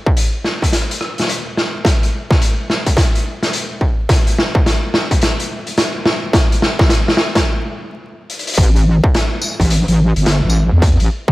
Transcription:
0.06 kick loud
0.17 closed hi-hat medium
0.44 snare soft
0.62 kick medium
0.62 cross-stick soft
0.62 closed hi-hat medium
0.73 snare medium
0.73 closed hi-hat medium
0.91 closed hi-hat medium
1.01 cross-stick medium
1.18 snare soft
1.18 closed hi-hat medium
1.22 snare soft
1.25 snare soft
1.27 snare soft
1.27 closed hi-hat medium
1.57 snare medium
1.85 kick loud
1.85 snare medium
1.85 closed hi-hat medium
2.03 closed hi-hat soft
2.31 kick loud
2.31 snare medium
2.42 closed hi-hat medium
2.70 snare medium
2.86 kick medium
2.86 closed hi-hat medium
2.97 kick loud
2.97 snare medium
2.97 closed hi-hat medium
3.15 closed hi-hat medium
3.43 snare medium
3.43 closed hi-hat medium
3.53 closed hi-hat medium
3.81 kick medium
4.09 kick loud
4.09 snare medium
4.09 closed hi-hat medium
4.27 closed hi-hat medium
4.38 snare medium
4.55 kick loud
4.66 snare medium
4.66 closed hi-hat medium
4.94 snare medium
5.11 kick medium
5.11 closed hi-hat medium
5.21 snare medium
5.21 closed hi-hat medium
5.40 closed hi-hat medium
5.67 closed hi-hat medium
5.77 snare medium
5.77 closed hi-hat medium
6.06 snare medium
6.33 kick loud
6.33 snare loud
6.33 closed hi-hat loud
6.52 closed hi-hat medium
6.62 snare medium
6.79 kick loud
6.79 snare medium
6.89 snare loud
6.89 closed hi-hat medium
7.08 snare medium
7.17 snare loud
7.35 kick medium
7.35 snare medium
7.35 closed hi-hat medium
8.30 closed hi-hat medium
8.39 closed hi-hat medium
8.47 closed hi-hat medium
8.54 closed hi-hat medium
8.58 9.01 A1 medium
8.58 kick loud
8.58 closed hi-hat medium
8.76 closed hi-hat medium
9.04 kick loud
9.14 snare loud
9.14 closed hi-hat medium
9.42 tambourine medium
9.60 9.85 A1 loud
9.60 kick medium
9.60 closed hi-hat medium
9.70 closed hi-hat loud
9.88 10.13 A1 loud
9.88 closed hi-hat medium
10.16 10.41 G1 loud
10.16 closed hi-hat medium
10.26 snare loud
10.26 closed hi-hat medium
10.44 10.69 A1 loud
10.50 tambourine medium
10.72 10.97 E2 medium
10.82 kick loud
10.82 closed hi-hat medium
11.00 11.09 A1 loud
11.00 closed hi-hat medium
11.28 kick loud

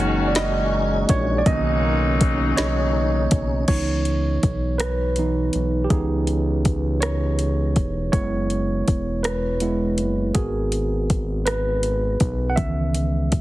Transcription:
0.00 1.06 F#1 loud
0.00 1.05 D#3 medium
0.00 0.31 E3 medium
0.00 0.32 G#3 medium
0.00 1.44 G#3 medium
0.00 0.32 A#3 soft
0.00 1.05 C#4 medium
0.00 3.64 C#4 medium
0.00 0.32 D#4 medium
0.00 1.42 D#4 medium
0.00 1.05 F#4 medium
0.00 1.44 F#4 medium
0.28 0.35 D5 medium
0.35 1.12 D#5 loud
0.35 snare loud
0.35 closed hi-hat medium
1.09 1.43 A#1 medium
1.09 1.40 C#5 loud
1.09 kick medium
1.09 closed hi-hat medium
1.38 1.46 D5 medium
1.45 2.54 B1 loud
1.45 3.28 A#2 medium
1.45 3.66 C#3 medium
1.45 2.54 D#3 medium
1.45 3.28 F#3 medium
1.45 2.54 A#3 soft
1.45 2.54 C#4 medium
1.45 3.66 D#4 medium
1.45 3.27 D#4 medium
1.45 2.56 D#5 loud
1.45 kick loud
1.45 closed hi-hat medium
2.21 kick medium
2.21 closed hi-hat medium
2.57 3.28 B1 medium
2.57 3.27 C#5 loud
2.57 3.37 D#5 medium
2.57 snare loud
2.57 closed hi-hat medium
3.31 3.65 B1 medium
3.31 kick medium
3.31 closed hi-hat medium
3.68 4.39 C#2 loud
3.68 4.18 E3 soft
3.68 4.18 B3 soft
3.68 4.18 D#4 soft
3.68 4.83 C#5 medium
3.68 kick medium
3.68 closed hi-hat medium
3.68 crash medium
4.05 closed hi-hat soft
4.43 5.50 B1 medium
4.43 kick medium
4.43 closed hi-hat soft
4.78 5.79 B4 medium
4.78 cross-stick loud
4.78 closed hi-hat medium
5.16 5.51 E3 soft
5.16 5.51 B3 soft
5.16 5.51 D#4 soft
5.16 closed hi-hat soft
5.53 5.88 B1 medium
5.53 closed hi-hat soft
5.84 5.91 G4 medium
5.90 7.78 C#2 loud
5.90 8.09 E3 soft
5.90 8.10 B3 soft
5.90 8.10 D#4 medium
5.90 6.70 G#4 medium
5.90 kick loud
5.90 closed hi-hat medium
6.27 closed hi-hat medium
6.65 kick medium
6.65 closed hi-hat soft
7.00 7.71 C#5 medium
7.00 cross-stick loud
7.00 closed hi-hat medium
7.39 closed hi-hat soft
7.76 8.10 E1 medium
7.76 kick medium
7.76 closed hi-hat soft
8.12 8.83 F#1 medium
8.12 9.20 G#3 soft
8.12 9.20 B3 soft
8.12 9.21 E4 medium
8.12 9.27 C#5 medium
8.12 kick loud
8.12 closed hi-hat medium
8.50 closed hi-hat soft
8.88 10.01 E1 medium
8.88 kick medium
8.88 closed hi-hat soft
9.23 10.38 B4 medium
9.23 cross-stick loud
9.23 closed hi-hat medium
9.60 9.95 G#3 soft
9.60 9.95 B3 soft
9.60 9.95 E4 soft
9.60 closed hi-hat soft
9.98 10.32 F#1 medium
9.98 closed hi-hat soft
10.34 12.17 G#1 loud
10.34 12.54 B3 soft
10.34 12.54 F#4 medium
10.34 11.14 G#4 medium
10.34 12.53 A#4 medium
10.34 kick medium
10.34 closed hi-hat medium
10.72 closed hi-hat medium
11.10 kick medium
11.10 closed hi-hat soft
11.46 12.53 B4 medium
11.46 cross-stick loud
11.46 closed hi-hat medium
11.83 closed hi-hat soft
12.20 12.60 B1 medium
12.20 kick medium
12.20 closed hi-hat soft
12.50 12.57 F#5 medium
12.56 13.34 C#2 medium
12.56 13.40 D#3 medium
12.56 13.40 E3 soft
12.56 13.40 B3 soft
12.56 13.40 E5 medium
12.56 kick loud
12.56 closed hi-hat medium
12.95 closed hi-hat medium
13.32 13.40 B1 medium
13.32 kick medium
13.32 closed hi-hat soft

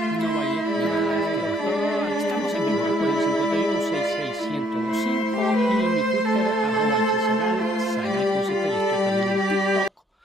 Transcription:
0.00 0.54 A3 medium
0.00 0.20 F4 loud
0.00 0.16 E5 medium
0.00 0.17 C6 medium
0.17 1.60 E4 loud
0.17 0.64 E5 medium
0.17 0.64 C6 medium
0.65 1.48 G#3 medium
0.65 1.11 D5 medium
0.65 1.11 B5 medium
1.12 2.04 D5 medium
1.12 2.04 B5 medium
1.58 2.42 G#3 medium
1.58 2.53 D4 loud
2.06 2.98 D5 medium
2.06 2.98 B5 medium
2.53 3.35 G#3 medium
2.53 3.94 E4 loud
3.00 3.91 D5 medium
3.00 3.91 B5 medium
3.46 4.28 G#3 medium
3.92 4.40 F4 medium
3.92 4.39 D5 medium
3.92 4.38 B5 medium
4.39 5.22 A3 medium
4.39 5.35 E4 medium
4.86 5.77 C5 medium
4.86 5.77 C6 medium
5.33 6.14 A3 medium
5.33 5.56 G4 loud
5.56 5.80 B4 loud
5.78 6.68 C5 medium
5.78 6.26 C5 loud
5.78 6.69 C6 medium
6.25 7.05 A3 medium
6.25 7.62 A4 loud
6.71 7.58 C5 medium
6.71 7.58 C6 medium
7.17 7.94 A3 medium
7.59 8.06 F4 medium
7.59 8.03 C5 medium
7.59 8.03 C6 medium
8.04 8.84 G3 medium
8.04 8.50 G4 medium
8.04 8.47 D5 medium
8.04 8.48 B5 medium
8.47 8.70 F4 loud
8.47 9.36 D5 medium
8.47 9.36 B5 medium
8.71 8.94 A4 medium
8.93 9.73 G3 medium
8.93 9.88 G4 loud
9.37 9.88 D5 medium
9.37 9.88 B5 medium
9.84 9.88 G3 medium

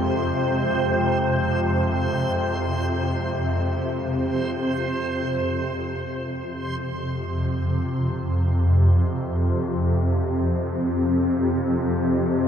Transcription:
0.00 5.34 F2 medium
0.00 5.33 C3 medium
0.00 5.34 G#3 medium
0.00 5.34 F4 medium
0.00 5.35 C5 medium
0.00 5.36 C5 medium
0.00 5.35 G5 medium
5.34 12.47 F2 medium
5.34 12.47 C3 medium

